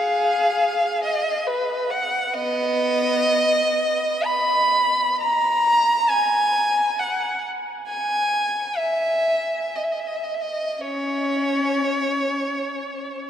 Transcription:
0.00 1.00 G#4 medium
0.00 1.01 F5 medium
1.04 1.46 D#5 medium
1.47 1.90 B4 medium
1.90 2.34 F#5 medium
2.34 3.68 B3 medium
2.34 4.26 D#5 loud
4.25 5.20 B5 medium
5.20 6.09 A#5 loud
6.10 6.98 G#5 medium
6.99 7.43 F#5 medium
7.88 8.74 G#5 medium
8.77 9.76 E5 medium
9.76 9.84 D#5 soft
9.84 9.93 E5 soft
9.92 10.01 D#5 soft
10.00 10.09 E5 soft
10.07 10.17 D#5 medium
10.16 10.26 E5 medium
10.24 10.34 D#5 soft
10.35 10.44 E5 soft
10.41 10.79 D#5 medium
10.81 12.47 C#4 medium
10.81 13.29 C#5 medium

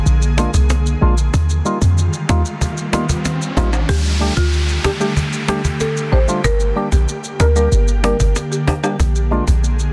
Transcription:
0.00 1.30 D3 medium
0.00 1.30 A#3 medium
0.00 1.31 G#4 medium
0.00 riser medium
0.06 0.48 A#1 loud
0.06 cajon slap soft
0.06 maracas medium
0.22 maracas medium
0.37 0.50 G#3 medium
0.37 0.51 A#3 medium
0.37 0.51 D4 medium
0.37 0.51 F4 loud
0.37 cajon slap loud
0.37 maracas medium
0.54 0.96 C2 medium
0.54 cajon bass medium
0.54 maracas medium
0.70 cajon slap loud
0.70 maracas medium
0.86 maracas medium
1.01 1.30 A#1 medium
1.01 1.14 G#3 loud
1.01 1.14 A#3 medium
1.01 1.15 D4 medium
1.01 1.15 F4 loud
1.18 maracas medium
1.34 1.62 D#2 loud
1.34 3.86 D#3 medium
1.34 3.86 G3 medium
1.34 3.86 F4 medium
1.34 cajon bass loud
1.34 maracas medium
1.49 maracas medium
1.65 1.78 G3 loud
1.65 1.78 A#3 medium
1.65 1.79 D#4 medium
1.65 1.79 F4 loud
1.65 maracas medium
1.82 2.09 F2 medium
1.82 cajon bass medium
1.82 maracas medium
1.98 cajon slap soft
1.98 maracas medium
2.13 maracas medium
2.29 2.43 D#2 medium
2.29 2.42 G3 medium
2.29 2.42 A#3 medium
2.29 2.42 D#4 medium
2.29 2.42 F4 loud
2.29 cajon slap loud
2.29 maracas medium
2.45 maracas medium
2.61 cajon bass medium
2.61 maracas medium
2.77 maracas medium
2.93 3.06 G3 medium
2.93 3.06 A#3 medium
2.93 3.06 D#4 medium
2.93 3.06 F4 loud
2.93 cajon slap loud
2.93 maracas medium
3.09 cajon bass medium
3.09 maracas medium
3.25 cajon slap loud
3.25 maracas medium
3.42 maracas medium
3.57 3.85 A1 loud
3.57 3.70 G3 medium
3.57 3.70 A#3 medium
3.57 3.70 D#4 medium
3.57 3.70 F4 loud
3.57 cajon bass medium
3.57 high timbale medium
3.57 maracas soft
3.73 high timbale medium
3.73 maracas medium
3.89 4.31 D2 loud
3.89 6.42 D3 medium
3.89 6.42 A3 medium
3.89 4.15 G4 loud
3.89 8.96 G4 medium
3.89 cajon bass loud
3.89 downlifter medium
3.89 maracas medium
4.05 maracas medium
4.20 4.33 G3 medium
4.20 4.34 A3 medium
4.20 4.34 D4 medium
4.20 4.34 G4 medium
4.20 cajon slap soft
4.37 4.79 D2 medium
4.37 4.50 F4 medium
4.37 cajon bass medium
4.37 maracas medium
4.53 cajon slap soft
4.53 maracas medium
4.69 maracas medium
4.84 4.91 D4 medium
4.84 4.98 G4 medium
4.84 4.91 G4 medium
4.84 cajon bass loud
4.84 cajon slap loud
4.84 maracas medium
5.00 5.13 G3 medium
5.00 5.13 A3 medium
5.00 5.14 D4 medium
5.00 5.14 G4 medium
5.00 maracas medium
5.17 cajon bass medium
5.17 maracas medium
5.33 maracas medium
5.48 5.61 G3 medium
5.48 5.61 A3 medium
5.48 5.61 D4 medium
5.48 5.62 G4 medium
5.48 cajon slap loud
5.64 cajon bass medium
5.64 maracas medium
5.80 5.93 A4 medium
5.80 cajon slap medium
5.80 maracas medium
5.97 maracas medium
6.12 6.26 A1 loud
6.12 6.18 D4 medium
6.12 6.19 G4 medium
6.12 6.25 C5 medium
6.12 cajon slap soft
6.28 6.41 G3 medium
6.28 6.41 A3 medium
6.28 6.41 D4 medium
6.28 6.41 F4 medium
6.28 maracas medium
6.44 6.72 G1 loud
6.44 9.93 D3 medium
6.44 8.97 A#3 medium
6.44 6.70 A#4 loud
6.44 cajon bass loud
6.44 maracas medium
6.60 maracas medium
6.76 6.89 G3 medium
6.76 6.89 A#3 medium
6.76 6.89 D4 medium
6.76 6.89 G4 medium
6.76 cajon slap soft
6.92 7.06 A#1 medium
6.92 7.05 G4 medium
6.92 cajon bass medium
6.92 maracas medium
7.08 cajon slap soft
7.08 maracas medium
7.24 maracas medium
7.40 7.68 D2 medium
7.40 7.46 D4 medium
7.40 7.53 A#4 medium
7.40 7.47 A#4 medium
7.40 cajon slap loud
7.40 maracas medium
7.55 7.68 G3 medium
7.55 7.69 A#3 medium
7.55 7.69 D4 medium
7.55 7.69 G4 medium
7.55 7.69 A#4 medium
7.55 maracas medium
7.72 8.14 G1 loud
7.72 cajon slap soft
7.72 maracas medium
7.88 maracas medium
8.03 8.16 G3 medium
8.03 8.17 A#3 medium
8.03 8.17 D4 medium
8.03 8.17 G4 medium
8.03 8.17 A#4 medium
8.03 cajon slap loud
8.20 8.34 G1 loud
8.20 cajon bass medium
8.20 maracas medium
8.35 cajon slap medium
8.35 maracas medium
8.52 8.65 G4 medium
8.52 maracas medium
8.67 8.74 D4 medium
8.67 8.74 G4 medium
8.67 cajon bass medium
8.67 high timbale medium
8.83 8.96 G3 medium
8.83 8.96 A#3 medium
8.83 8.97 D4 medium
8.83 8.97 G4 medium
8.83 high timbale medium
8.83 maracas medium
9.00 9.41 A#1 loud
9.00 9.93 A#3 medium
9.00 9.93 G#4 medium
9.00 cajon bass loud
9.00 maracas medium
9.15 maracas medium
9.31 9.44 G#3 medium
9.31 9.44 A#3 medium
9.31 9.44 D4 medium
9.31 9.45 F4 loud
9.31 cajon slap soft
9.48 9.89 A#1 medium
9.48 cajon bass medium
9.48 maracas medium
9.64 cajon slap soft
9.64 maracas medium
9.79 maracas medium

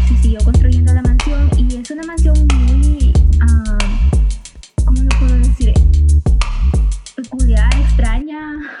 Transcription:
0.00 0.31 B1 medium
0.07 open hi-hat soft
0.23 cabasa medium
0.40 0.50 B1 loud
0.40 open hi-hat soft
0.40 cabasa soft
0.54 0.96 E2 medium
0.54 kick loud
0.54 open hi-hat medium
0.54 cabasa soft
0.72 open hi-hat soft
0.88 cabasa medium
1.05 1.39 E1 medium
1.05 kick loud
1.05 open hi-hat soft
1.05 cabasa soft
1.20 finger snap loud
1.20 open hi-hat medium
1.20 cabasa soft
1.37 1.48 E2 medium
1.52 kick loud
1.52 cabasa medium
1.70 open hi-hat soft
1.70 cabasa soft
1.85 open hi-hat medium
1.85 cabasa soft
2.03 open hi-hat soft
2.17 2.92 B1 medium
2.17 cabasa medium
2.35 open hi-hat soft
2.35 cabasa soft
2.50 finger snap loud
2.50 open hi-hat medium
2.50 cabasa soft
2.68 open hi-hat soft
2.83 cabasa medium
3.00 3.11 B1 loud
3.00 open hi-hat soft
3.00 cabasa soft
3.15 3.57 D2 loud
3.15 kick loud
3.15 open hi-hat medium
3.15 cabasa soft
3.33 open hi-hat soft
3.48 cabasa medium
3.65 3.99 D1 medium
3.65 open hi-hat soft
3.65 cabasa soft
3.80 finger snap loud
3.80 open hi-hat medium
3.80 cabasa soft
3.98 4.08 D2 medium
4.13 kick loud
4.13 cabasa medium
4.30 open hi-hat soft
4.30 cabasa soft
4.45 open hi-hat medium
4.45 cabasa soft
4.63 open hi-hat soft
4.78 5.53 A1 medium
4.78 kick medium
4.78 cabasa medium
4.96 open hi-hat soft
4.96 cabasa soft
5.11 finger snap loud
5.11 open hi-hat medium
5.11 cabasa soft
5.28 open hi-hat soft
5.44 cabasa medium
5.61 5.71 A1 loud
5.61 open hi-hat soft
5.61 cabasa soft
5.76 6.18 D2 loud
5.76 kick loud
5.76 open hi-hat medium
5.76 cabasa soft
5.94 open hi-hat soft
6.09 cabasa medium
6.26 6.61 D1 medium
6.26 kick loud
6.26 open hi-hat soft
6.26 cabasa soft
6.41 finger snap loud
6.41 open hi-hat medium
6.41 cabasa soft
6.59 6.69 D2 medium
6.74 kick loud
6.74 cabasa medium
6.92 open hi-hat soft
6.92 cabasa soft
7.06 open hi-hat medium
7.06 cabasa soft
7.24 open hi-hat soft
7.39 8.04 A1 medium
7.39 cabasa medium
7.57 open hi-hat soft
7.57 cabasa soft
7.72 finger snap medium
7.72 open hi-hat medium
7.72 cabasa soft
7.89 open hi-hat soft
8.04 8.17 D1 loud
8.04 cabasa medium

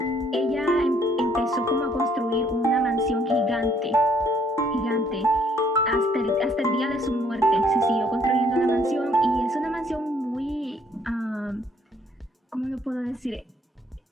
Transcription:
0.00 0.66 C4 medium
0.00 0.30 C6 medium
0.34 0.64 G4 soft
0.34 0.64 E5 soft
0.67 2.61 F4 medium
0.67 1.16 C6 medium
1.02 1.54 A4 soft
1.19 1.35 A#5 medium
1.35 1.87 F5 soft
1.35 1.51 D6 medium
1.53 1.68 C6 medium
1.67 2.19 A4 soft
1.67 1.99 D6 medium
2.00 2.52 F5 soft
2.00 2.62 C6 medium
2.32 2.65 A4 soft
2.64 4.55 D4 medium
2.64 3.27 G5 medium
2.98 3.49 A4 soft
3.30 3.81 D5 soft
3.30 3.92 F5 medium
3.63 4.14 A4 soft
3.93 4.45 D5 soft
3.93 4.56 A5 medium
4.26 4.58 A4 soft
4.58 5.89 D4 medium
4.58 5.54 C6 loud
4.91 5.44 A4 soft
5.24 5.79 A5 soft
5.58 5.93 A4 soft
5.58 5.75 D6 medium
5.76 5.93 E6 medium
5.93 6.63 G4 medium
5.93 6.62 D6 loud
6.28 6.61 A#4 soft
6.28 6.61 D5 soft
6.64 8.20 C4 medium
6.64 7.39 C6 loud
7.03 7.66 A#4 soft
7.42 8.07 G4 medium
7.42 7.62 A5 loud
7.63 7.83 G5 medium
7.82 8.24 A#4 soft
7.82 8.22 F5 medium
8.24 9.11 C4 medium
8.24 9.10 G5 medium
8.56 11.68 F4 soft
8.68 9.10 A#4 soft
8.68 9.10 E5 soft
8.85 11.97 C5 soft
9.13 12.25 A5 medium

